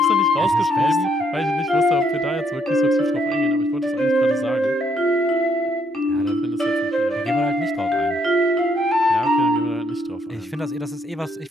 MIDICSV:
0, 0, Header, 1, 3, 480
1, 0, Start_track
1, 0, Tempo, 657174
1, 30, Time_signature, 5, 3, 24, 8
1, 8389, End_track
2, 0, Start_track
2, 0, Title_t, "Recorder"
2, 0, Program_c, 0, 74
2, 0, Note_on_c, 0, 84, 113
2, 278, Note_on_c, 0, 82, 94
2, 289, Note_off_c, 0, 84, 0
2, 517, Note_on_c, 0, 81, 100
2, 528, Note_off_c, 0, 82, 0
2, 760, Note_on_c, 0, 79, 90
2, 771, Note_off_c, 0, 81, 0
2, 879, Note_on_c, 0, 77, 89
2, 890, Note_off_c, 0, 79, 0
2, 998, Note_on_c, 0, 79, 102
2, 1009, Note_off_c, 0, 77, 0
2, 1229, Note_off_c, 0, 79, 0
2, 1233, Note_on_c, 0, 77, 85
2, 1475, Note_on_c, 0, 76, 80
2, 1486, Note_off_c, 0, 77, 0
2, 1707, Note_off_c, 0, 76, 0
2, 1707, Note_on_c, 0, 76, 85
2, 1741, Note_on_c, 0, 74, 93
2, 1749, Note_off_c, 0, 76, 0
2, 1953, Note_on_c, 0, 72, 79
2, 1964, Note_off_c, 0, 74, 0
2, 2185, Note_on_c, 0, 74, 89
2, 2196, Note_off_c, 0, 72, 0
2, 2308, Note_on_c, 0, 76, 78
2, 2319, Note_off_c, 0, 74, 0
2, 2591, Note_off_c, 0, 76, 0
2, 2793, Note_on_c, 0, 74, 82
2, 2899, Note_off_c, 0, 74, 0
2, 2903, Note_on_c, 0, 72, 84
2, 3146, Note_on_c, 0, 74, 76
2, 3157, Note_off_c, 0, 72, 0
2, 3269, Note_on_c, 0, 72, 73
2, 3280, Note_off_c, 0, 74, 0
2, 3511, Note_on_c, 0, 76, 76
2, 3522, Note_off_c, 0, 72, 0
2, 4228, Note_off_c, 0, 76, 0
2, 4818, Note_on_c, 0, 74, 96
2, 5044, Note_off_c, 0, 74, 0
2, 5058, Note_on_c, 0, 72, 74
2, 5172, Note_off_c, 0, 72, 0
2, 5187, Note_on_c, 0, 74, 86
2, 5297, Note_off_c, 0, 74, 0
2, 5309, Note_on_c, 0, 77, 91
2, 5559, Note_on_c, 0, 76, 86
2, 5570, Note_off_c, 0, 77, 0
2, 5672, Note_off_c, 0, 76, 0
2, 5675, Note_on_c, 0, 77, 79
2, 5920, Note_on_c, 0, 76, 87
2, 5931, Note_off_c, 0, 77, 0
2, 6273, Note_on_c, 0, 77, 89
2, 6284, Note_off_c, 0, 76, 0
2, 6389, Note_off_c, 0, 77, 0
2, 6398, Note_on_c, 0, 79, 102
2, 6512, Note_on_c, 0, 81, 114
2, 6523, Note_off_c, 0, 79, 0
2, 6748, Note_off_c, 0, 81, 0
2, 6759, Note_on_c, 0, 82, 97
2, 6975, Note_off_c, 0, 82, 0
2, 8389, End_track
3, 0, Start_track
3, 0, Title_t, "Marimba"
3, 0, Program_c, 1, 12
3, 30, Note_on_c, 1, 64, 84
3, 436, Note_off_c, 1, 64, 0
3, 509, Note_on_c, 1, 62, 67
3, 915, Note_off_c, 1, 62, 0
3, 986, Note_on_c, 1, 67, 69
3, 1190, Note_off_c, 1, 67, 0
3, 1226, Note_on_c, 1, 65, 79
3, 1430, Note_off_c, 1, 65, 0
3, 1466, Note_on_c, 1, 64, 67
3, 1873, Note_off_c, 1, 64, 0
3, 1944, Note_on_c, 1, 62, 86
3, 2148, Note_off_c, 1, 62, 0
3, 2185, Note_on_c, 1, 64, 73
3, 2389, Note_off_c, 1, 64, 0
3, 2423, Note_on_c, 1, 62, 90
3, 2830, Note_off_c, 1, 62, 0
3, 2904, Note_on_c, 1, 60, 64
3, 3311, Note_off_c, 1, 60, 0
3, 3387, Note_on_c, 1, 67, 68
3, 3589, Note_off_c, 1, 67, 0
3, 3627, Note_on_c, 1, 65, 82
3, 3829, Note_off_c, 1, 65, 0
3, 3864, Note_on_c, 1, 64, 73
3, 4270, Note_off_c, 1, 64, 0
3, 4344, Note_on_c, 1, 62, 84
3, 4547, Note_off_c, 1, 62, 0
3, 4582, Note_on_c, 1, 64, 79
3, 4786, Note_off_c, 1, 64, 0
3, 4823, Note_on_c, 1, 64, 85
3, 5230, Note_off_c, 1, 64, 0
3, 5303, Note_on_c, 1, 62, 71
3, 5709, Note_off_c, 1, 62, 0
3, 5783, Note_on_c, 1, 67, 79
3, 5987, Note_off_c, 1, 67, 0
3, 6022, Note_on_c, 1, 65, 90
3, 6226, Note_off_c, 1, 65, 0
3, 6261, Note_on_c, 1, 64, 77
3, 6668, Note_off_c, 1, 64, 0
3, 6743, Note_on_c, 1, 62, 84
3, 6947, Note_off_c, 1, 62, 0
3, 6981, Note_on_c, 1, 64, 75
3, 7186, Note_off_c, 1, 64, 0
3, 7223, Note_on_c, 1, 64, 62
3, 7630, Note_off_c, 1, 64, 0
3, 7702, Note_on_c, 1, 62, 52
3, 8110, Note_off_c, 1, 62, 0
3, 8184, Note_on_c, 1, 67, 58
3, 8388, Note_off_c, 1, 67, 0
3, 8389, End_track
0, 0, End_of_file